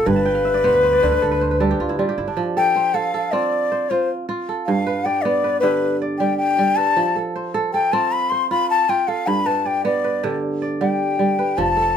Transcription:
Already playing: C4 F4 A4 C5
0.06 G1 G2 B4
0.16 A5
0.26 G5
0.35 F5
0.45 E5
0.54 D5
0.64 D2 B3 C5
0.74 B4
0.83 C5
0.93 D5
1.03 D2 D3 C5
1.12 B4
1.22 D2 A4
1.31 B4
1.41 C5
1.51 B4
1.60 G3 A4
1.71 G4
1.80 D2 F4
1.89 E4
1.99 G3 F4
2.09 G4
2.18 G1 E4
2.28 D4
2.37 F3
2.57 A4 G5
2.76 C5
2.94 A4 F5
3.14 A4
3.32 C4 F4 D5
3.72 C5
3.90 F4 C5
4.29 F4
4.49 A4
4.66 G2 F5
4.87 B4
5.05 D5 G5
5.22 B3 D5
5.44 B4
5.60 D3 G4 B4
6.02 D5
6.18 G3 G5
6.38 G5
6.58 G3
6.76 B4 A5
6.96 F3
7.16 A4
7.36 C5
7.54 A4
7.73 A4 G5
7.93 C4 F4 A5
8.12 B5
8.30 C5 C6
8.51 F4 B5
8.70 A5
8.89 F4 G5
9.08 A4 F5
9.27 G2 B5
9.46 B4 A5
9.65 D5 G5
9.85 B3 D5
10.04 B4
10.23 D3 G4
10.62 D5
10.81 G3 G5
11.19 G3
11.39 B4
11.58 F1 F3 A5
11.77 A4

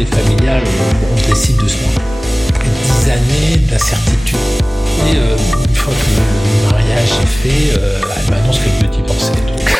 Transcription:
0.12 G1 A3 D4 F4 G4 B4, mid tom, open hi-hat, shaker
0.26 closed hi-hat, mid tom, shaker
0.38 A1 A3 C4 E4 G4 B4, kick, crash
0.65 open hi-hat
0.78 A1 A3 C4 E4 G4 C5
0.91 kick, snare
1.17 G1, open hi-hat
1.32 high woodblock
1.44 A1, kick
1.58 high woodblock
1.70 open hi-hat
1.84 A1
1.96 A3 C4 E4 G4 B4, kick, snare
2.23 A1, open hi-hat
2.49 A1 A3 C4 E4 G4 B4, kick
2.63 snare
2.75 open hi-hat
2.89 A1 A3 C4 E4 G4 B4
3.02 kick, snare
3.16 open hi-hat
3.28 G1, open hi-hat
3.54 A1, kick
3.81 open hi-hat, high woodblock
3.95 A1
4.07 kick, snare
4.33 G1 A3 D4 F4 G4 B4, open hi-hat
4.59 G1 A3 D4 F4 G4 B4, kick
4.85 open hi-hat
4.99 G1 A3 D4 F4 G4 D5
5.12 kick, snare
5.38 F1, open hi-hat
5.53 high woodblock
5.65 G1, kick
5.79 high woodblock
5.90 open hi-hat
6.06 G1
6.17 A3 D4 F4 G4 B4, kick, snare
6.44 G1, open hi-hat
6.70 G1 A3 D4 F4 G4 B4, kick
6.85 snare
6.96 open hi-hat
7.10 G1 A3 D4 F4 G4 B4
7.23 kick, snare
7.37 open hi-hat
7.49 F1, open hi-hat
7.76 D1, kick
8.02 open hi-hat, high woodblock
8.16 G1
8.28 A3 D4 F4 G4 E5, kick, snare
8.55 G1, open hi-hat
8.80 A1 A3 C4 E4 G4 B4, kick, closed hi-hat
9.07 open hi-hat
9.20 A1 A3 C4 E4 G4 C5, closed hi-hat
9.34 kick, snare, closed hi-hat
9.60 G1, open hi-hat

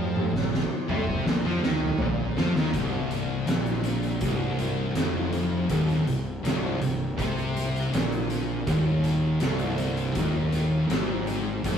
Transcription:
Already playing: F2 F3
0.16 high tom
0.32 A#1 A#2, snare
0.54 snare
0.88 C2 C3, mid tom
1.07 kick
1.25 A#1 A#2, snare
1.44 F2 F3
1.62 D#2 D#3, snare
1.80 mid tom
1.98 A#1 A#2, floor tom
2.37 F2 F3, snare
2.55 D#2 D#3, snare
2.74 C1 C2, kick, closed hi-hat
3.11 closed hi-hat
3.47 A#1 A#2, snare, closed hi-hat
3.66 closed hi-hat
3.84 closed hi-hat
4.03 closed hi-hat
4.21 C1 C2, kick, closed hi-hat
4.59 closed hi-hat
4.94 F1 F2, snare, closed hi-hat
5.33 closed hi-hat
5.70 D#1 D#2, kick, closed hi-hat
5.89 snare, closed hi-hat
6.06 C1 C2, closed hi-hat
6.43 C1 C2, snare, closed hi-hat
6.80 C1 C2, closed hi-hat
7.17 C2 C3, kick, closed hi-hat
7.38 closed hi-hat
7.57 closed hi-hat
7.76 closed hi-hat
7.92 A#1 A#2, snare, closed hi-hat
8.12 closed hi-hat
8.30 closed hi-hat
8.67 D#1 D#2, kick, closed hi-hat
9.04 closed hi-hat
9.40 C1 C2, snare, closed hi-hat
9.59 closed hi-hat
9.78 closed hi-hat
9.97 closed hi-hat
10.15 D#1 D#2, kick, closed hi-hat
10.52 closed hi-hat
10.90 G#1 G#2, snare, closed hi-hat
11.27 closed hi-hat
11.64 F1 F2, kick, closed hi-hat

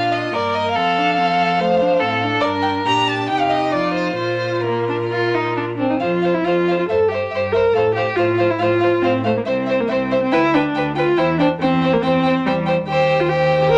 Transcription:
Already playing: A#2 D4 F4 F5
0.12 D#5
0.33 G2 A#3 A#4 D5
0.55 D#5
0.74 F2 C4 A4 F5
0.98 D4
1.17 C4 A4
1.60 A3 C5
1.81 D4
1.99 A2 C4 A4
2.23 D4
2.41 G2 A#4 D5
2.62 G5
2.86 A#2 D4 G4 A#5
3.08 A5
3.28 C3 D#4 G4 G5
3.40 F5
3.50 D#5
3.72 F2 F4 D5
3.94 C5
4.15 A#2 F4 C5
4.20 F4
4.61 A#4
4.66 A#3
4.89 D4
5.12 F4
5.34 D#4
5.57 D4
5.77 C4 D4
5.90 D#4
6.00 F2 F4 C5 F5
6.22 C5 F5
6.34 E4
6.44 F2 F4 C5 F5
6.68 C5 F5
6.79 F4
6.88 G2 A4 C5 E5
7.08 G4 E5
7.14 C5
7.31 G2 E5
7.35 C5
7.52 A#4 C5 E5
7.74 A2 A4 C5 F5
7.95 G4 C5 F5
8.16 A2 F4 C5 F5
8.38 C5 F5
8.50 E4
8.59 A2 F4 C5 F5
8.80 C5 F5
9.02 A2 C4 C5 F5
9.24 A3 C5 F5
9.37 A#3
9.45 C2 C4 C5 E5
9.66 C5 E5
9.80 A#3
9.88 C2 C4 C5 E5
10.11 C5 E5
10.23 C4
10.32 D2 E4 B4 G5
10.54 D4 B4 G5
10.75 D2 B4 G5
10.96 F4 B4 G5
11.17 E2 E4 C5 G5
11.39 D4 C5 G5
11.60 E2 C4 C5 G5
11.82 C5 G5
11.93 A#3
12.02 E2 C4 C5 G5
12.23 C5 G5
12.45 E2 G3 C5 G5
12.66 C5 G5
12.87 D#2 G4 C5 G5
13.20 F4
13.29 G4 C5 G5
13.61 G4
13.72 A#4

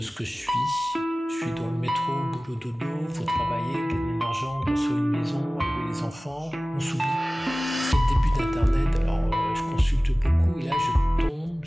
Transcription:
0.49 B5
0.95 E4
1.42 E3
1.88 B5
2.81 E3
3.28 B5
3.74 E4
4.21 C6
4.67 D4
5.14 E3
5.60 C6
6.53 E3
7.00 A5, reverse cymbal
7.46 C4
7.93 E1 B5, impact
8.16 E1
8.39 E4
8.63 E1
8.86 E3
9.32 B5
9.79 E1
10.25 E2 E3
10.72 B5
10.95 E1
11.18 E4

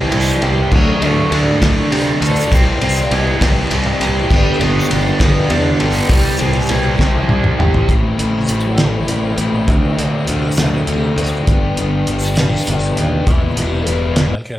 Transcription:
Already playing: C3 E3 G3 C4 E4 G4
0.11 C2 E4, ride
0.41 C2 G3 E4 G4, ride
0.71 D2 D3 F#3 A3 D4 F#4, kick, crash
0.99 D2 A3 D4 F#4, ride
1.29 D2 F#3 A3 D4 F#4, ride
1.61 D2 D3 F#3 A3 D4 F#4, kick, snare, ride
1.92 C3 D4, ride
2.21 D2 A3 D4 F#4 A4, ride
2.51 C2 C3 E3 G3 C4 E4 G4, kick, ride
2.81 C2 G3 C4 E4 G4, ride
3.11 C2 E3 G3 E4 G4, ride
3.40 C2 C3 E3 G3 C4 E4 G4, kick, snare, ride
3.70 C2 E4, ride
4.00 C2 G3 E4 G4, ride
4.30 G1 G2 D3 G3 B3 D4 G4, kick, crash
4.59 G1 G3 B3 D4 G4, ride
4.89 G1 G3 B3 D4 G4, ride
5.19 G1 G2 D3 G3 B3 D4 G4, kick, snare, ride
5.50 E2 D4, ride
5.80 G1 G3 B3 D4 G4 A4, ride
6.09 C2 C3 G3 C4 E4 G4, kick, ride
6.38 C2 C4 E4 G4, ride
6.69 C2 G3 C4 E4 G4, ride
6.98 C2 C3 G3 C4 E4 G4, kick, snare
7.29 C2 E4, high tom
7.44 mid tom
7.58 G#1 C4 E4 G4, mid tom
7.74 floor tom
7.88 A1 A2 E3 A3 C4 E4, kick, closed hi-hat
8.18 A1 A2 E3 A3 C4 E4, closed hi-hat
8.48 A1 A2 E3 A3 C4 E4, closed hi-hat
8.77 A2 E3 A3 C4 E4, snare, closed hi-hat
9.07 A1 A2 E3 A3 C4 E4, closed hi-hat
9.37 A1 A2 E3 A3 C4 E4, closed hi-hat
9.67 D2 D3 A3 C4 F#4, kick, closed hi-hat
9.97 D2 D3 A3 C4 F#4, closed hi-hat
10.27 D2 D3 A3 C4 F#4, closed hi-hat
10.57 D2 D3 A3 C4 F#4, snare, closed hi-hat
10.87 D2 D3 A3 C4 F#4, closed hi-hat
11.17 D2 D3 A3 C4 F#4, closed hi-hat
11.47 G1 G2 D3 G3 B3 D4 G4, kick, closed hi-hat
11.77 G1 G2 D3 G3 B3 D4 G4, closed hi-hat
12.07 G1 G2 D3 G3 B3 D4 G4, closed hi-hat
12.37 G2 D3 G3 B3 D4 G4, snare, closed hi-hat
12.67 G1 G2 D3 G3 B3 D4 G4, closed hi-hat
12.97 D#2 G2 D3 G3 B3 D4 G4, closed hi-hat
13.27 E1 E2 B2 E3 G3 B3 E4, kick, closed hi-hat
13.56 E1 E2 B2 E3 G3 B3 E4, closed hi-hat
13.86 E1 E2 B2 E3 G3 B3 E4, closed hi-hat
14.16 E1 E2 B2 E3 G3 B3 E4, snare, closed hi-hat

